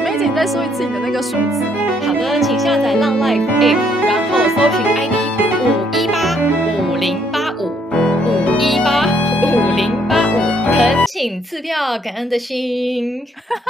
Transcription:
0.00 0.22 A2 soft
0.00 0.27 C#4 soft
0.00 0.13 E4 medium
0.00 0.25 E4 soft
0.00 0.14 A4 soft
0.00 0.14 E5 soft
0.12 0.26 D4 medium
0.12 0.28 D5 soft
0.24 1.31 A2 soft
0.24 0.79 C#4 medium
0.24 0.79 C#5 medium
0.53 0.96 B3 soft
0.79 1.34 B3 medium
0.79 1.23 B4 soft
0.79 1.33 B4 medium
1.06 1.33 F#4 soft
1.33 2.38 G#2 soft
1.33 1.59 D4 medium
1.33 1.43 D5 medium
1.60 2.04 B3 soft
1.60 1.66 E4 medium
1.60 1.74 E5 medium
1.75 1.90 G#4 medium
1.75 1.80 G#5 medium
1.88 2.01 F#4 medium
1.88 2.31 B4 soft
1.88 2.01 F#5 medium
2.02 2.07 D4 medium
2.02 2.14 D5 soft
2.14 2.19 E4 medium
2.14 2.41 E4 soft
2.14 2.30 E5 medium
2.28 2.42 D4 medium
2.28 2.43 D5 medium
2.40 3.45 A2 medium
2.40 2.95 C#4 medium
2.40 2.96 C#5 medium
2.68 3.10 C#4 soft
2.94 3.48 A3 medium
2.94 3.37 A4 medium
2.94 3.47 A4 medium
3.21 3.48 E4 soft
3.48 4.54 A2 medium
3.48 3.76 D4 medium
3.48 3.56 D5 medium
3.74 4.19 B3 medium
3.74 4.04 F#4 medium
3.74 4.04 F#5 medium
4.02 4.18 G#4 medium
4.02 4.46 G#4 medium
4.02 4.15 G#5 medium
4.16 4.29 E4 medium
4.16 4.31 E5 medium
4.29 4.57 E4 medium
4.29 4.46 F#4 loud
4.29 4.43 F#5 medium
4.43 4.56 E4 medium
4.43 4.49 E5 medium
4.56 5.09 A2 medium
4.56 4.70 E4 medium
4.56 4.62 E5 medium
4.71 4.78 F#4 medium
4.71 4.86 F#5 medium
4.84 5.09 E4 medium
4.84 4.93 G#4 medium
4.84 5.09 A4 medium
4.84 5.11 G#5 medium
5.11 5.64 A2 medium
5.11 5.20 A4 medium
5.11 5.37 A5 medium
5.38 5.63 F#4 soft
5.38 5.44 G#4 medium
5.38 5.63 A4 soft
5.38 5.52 G#5 medium
5.51 5.57 F#4 medium
5.51 5.65 F#5 medium
5.65 6.20 A2 medium
5.65 5.73 C#4 medium
5.65 5.74 C#5 medium
5.93 6.19 E4 soft
5.93 5.99 E4 medium
5.93 6.19 A4 soft
5.93 6.00 E5 medium
6.08 6.14 G#4 medium
6.08 6.24 G#5 medium
6.21 6.76 E2 medium
6.21 6.27 F#4 medium
6.21 6.37 F#5 medium
6.36 6.50 D4 medium
6.36 6.52 D5 medium
6.49 6.77 E4 medium
6.49 6.75 E4 soft
6.49 6.76 G#4 soft
6.49 6.80 E5 medium
6.78 7.88 A2 soft
6.78 7.34 C#4 medium
6.78 7.35 C#5 medium
7.07 7.52 C#4 soft
7.35 7.80 A4 soft
7.63 7.91 E4 soft
7.91 8.45 E1 medium
7.91 8.45 E2 medium
7.91 8.48 G#3 soft
7.91 8.42 B3 soft
7.91 8.43 E4 soft
7.91 8.43 G#4 soft
7.91 8.17 B4 medium
8.20 8.48 C#5 medium
8.46 9.00 B1 medium
8.46 9.00 B2 medium
8.46 9.00 A3 soft
8.46 8.97 B3 soft
8.46 8.98 F#4 soft
8.46 8.98 A4 soft
8.46 8.74 D#5 medium
8.74 9.01 F#5 medium
9.00 10.08 E1 medium
9.00 10.08 E2 medium
9.00 10.12 G#3 medium
9.00 9.82 G#5 medium
9.55 10.07 B3 soft
9.55 10.07 E4 soft
9.55 10.07 G#4 medium
10.10 10.64 A1 medium
10.10 10.64 A2 medium
10.10 10.67 A3 medium
10.10 10.62 C#4 soft
10.10 10.62 E4 soft
10.10 10.63 A4 soft
10.10 10.37 E5 medium
10.39 10.66 F#5 medium
10.65 11.06 E1 medium
10.65 11.06 E2 medium
10.65 11.06 E3 medium
10.65 11.06 D4 medium
10.65 11.06 E4 medium
10.65 11.06 B4 medium
10.65 10.93 G#5 medium
10.94 11.06 B5 loud

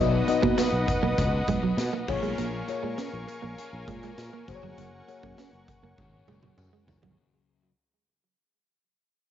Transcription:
0.00 0.21 B1 loud
0.00 1.16 B2 medium
0.00 1.18 F#3 medium
0.00 0.24 B3 medium
0.00 1.19 B3 medium
0.00 0.24 D#4 medium
0.00 0.24 F#4 medium
0.00 2.06 B4 medium
0.00 0.13 C#5 medium
0.00 0.24 D#5 loud
0.00 2.06 D#5 medium
0.00 0.12 E5 medium
0.00 2.06 F#5 medium
0.00 2.06 D#6 medium
0.28 1.30 B3 medium
0.28 1.31 D#4 medium
0.28 1.31 F#4 medium
0.28 1.31 D#5 loud
0.28 muted clean electric guitar stroke soft
0.28 closed hi-hat medium
0.28 tambourine soft
0.43 0.54 B2 loud
0.43 0.53 A#3 medium
0.43 kick loud
0.58 0.68 B3 medium
0.58 snare loud
0.58 closed hi-hat medium
0.58 tambourine medium
0.72 0.84 B1 medium
0.88 muted clean electric guitar stroke soft
0.88 kick medium
0.88 closed hi-hat medium
0.88 tambourine soft
1.03 1.14 B1 medium
1.03 1.13 A#3 medium
1.18 1.41 C#2 medium
1.18 1.48 B2 medium
1.18 1.48 F#3 medium
1.18 1.46 B3 medium
1.18 muted clean electric guitar stroke soft
1.18 kick medium
1.18 closed hi-hat medium
1.18 tambourine soft
1.47 1.70 B1 medium
1.47 2.08 F#3 medium
1.47 1.59 G#3 medium
1.47 2.06 B3 medium
1.47 kick medium
1.47 closed hi-hat medium
1.63 1.73 F#3 medium
1.77 1.89 B2 loud
1.77 snare loud
1.77 closed hi-hat medium
1.77 tambourine medium
1.93 2.03 A#3 medium
2.06 2.19 A#1 loud
2.06 3.56 A#2 medium
2.06 3.58 F3 medium
2.06 3.59 A#3 medium
2.06 2.59 A#3 medium
2.06 2.59 F4 medium
2.06 2.60 G#4 medium
2.06 7.14 A#4 medium
2.06 2.60 C#5 loud
2.06 4.46 F5 medium
2.06 7.14 G#5 medium
2.06 4.46 C#6 medium
2.06 muted clean electric guitar stroke soft
2.06 kick loud
2.06 tambourine medium
2.06 crash medium
2.23 2.35 B1 medium
2.23 2.33 G#3 medium
2.23 closed hi-hat soft
2.38 2.61 A#1 loud
2.38 2.48 A#3 medium
2.38 closed hi-hat medium
2.38 tambourine medium
2.68 3.70 A#3 medium
2.68 3.70 F4 medium
2.68 3.71 G#4 medium
2.68 3.71 C#5 medium
2.68 muted clean electric guitar stroke soft
2.68 closed hi-hat medium
2.68 tambourine soft
2.83 2.95 A#2 medium
2.83 2.93 G#3 medium
2.98 3.08 C#4 medium
2.98 snare loud
2.98 closed hi-hat loud
2.98 tambourine medium
3.13 3.25 A#1 medium
3.28 muted clean electric guitar stroke soft
3.28 closed hi-hat medium
3.28 tambourine medium
3.42 3.55 A#1 medium
3.42 3.53 A#3 medium
3.58 3.88 A#2 medium
3.58 3.89 F3 medium
3.58 3.86 A#3 medium
3.58 muted clean electric guitar stroke soft
3.58 closed hi-hat medium
3.58 tambourine soft
3.73 3.84 A#1 medium
3.88 4.10 A#2 loud
3.88 4.46 F3 soft
3.88 3.98 G#3 medium
3.88 7.38 A#3 medium
3.88 kick medium
3.88 closed hi-hat medium
4.03 4.14 G#3 medium
4.03 closed hi-hat medium
4.18 4.29 A#2 loud
4.18 snare loud
4.18 closed hi-hat medium
4.18 tambourine medium
4.33 4.43 A#3 medium
4.47 4.59 F#1 loud
4.47 5.97 F#2 medium
4.47 5.98 C#3 medium
4.47 6.00 F#3 medium
4.47 4.99 A#3 medium
4.47 4.99 F#4 medium
4.47 4.99 G#4 medium
4.47 4.55 C5 medium
4.47 7.15 F#5 medium
4.47 7.15 C#6 medium
4.47 muted clean electric guitar stroke soft
4.47 kick loud
4.47 closed hi-hat medium
4.47 tambourine medium
4.55 5.03 C#5 loud
4.63 4.74 G1 medium
4.63 4.74 F#3 medium
4.78 5.00 F#1 loud
4.78 4.88 F#3 medium
4.78 closed hi-hat medium
4.78 tambourine medium
5.07 6.10 A#3 medium
5.07 6.10 F#4 medium
5.07 6.10 G#4 medium
5.07 6.11 C#5 medium
5.07 muted clean electric guitar stroke soft
5.07 closed hi-hat medium
5.07 tambourine soft
5.23 5.34 F#2 loud
5.23 5.34 A#3 medium
5.23 kick medium
5.38 5.48 C#4 medium
5.38 snare loud
5.38 closed hi-hat medium
5.38 tambourine medium
5.53 5.64 F#1 medium
5.68 muted clean electric guitar stroke soft
5.68 kick medium
5.68 closed hi-hat medium
5.68 tambourine medium
5.83 5.94 F#1 medium
5.83 5.93 A#3 medium
5.98 6.21 G#1 medium
5.98 6.28 F#2 medium
5.98 6.28 C#3 medium
5.98 6.26 F#3 medium
5.98 muted clean electric guitar stroke soft
5.98 kick medium
5.98 high tom medium
5.98 tambourine soft
6.27 6.50 F#1 medium
6.27 7.69 C#3 soft
6.27 7.69 F#3 medium
6.27 6.38 G#3 medium
6.27 mid tom medium
6.27 tambourine soft
6.43 6.54 F#3 medium
6.43 mid tom medium
6.58 6.69 F#2 loud
6.58 mid tom medium
6.58 tambourine medium
6.73 6.83 G#3 medium
6.87 6.99 F#1 loud
6.87 muted clean electric guitar stroke soft
6.87 floor tom loud
6.87 tambourine medium
7.02 7.14 G1 medium
7.02 7.13 F#3 medium
7.02 floor tom medium

